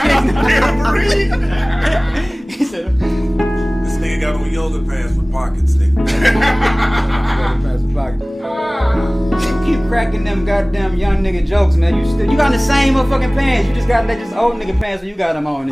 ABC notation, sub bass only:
X:1
M:4/4
L:1/16
Q:"Swing 16ths" 1/4=81
K:F#dor
V:1 name="Sub bass" clef=bass
F,,,8- F,,,3 E,,, z3 B,,, | E,,,8- E,,,3 G,,, E,,,2 C,,2 | F,,,8- F,,,3 E,,, z3 B,,, | E,,,8- E,,,3 G,,, E,,,2 C,,2 |
F,,,8- F,,,3 E,,, z3 B,,, |]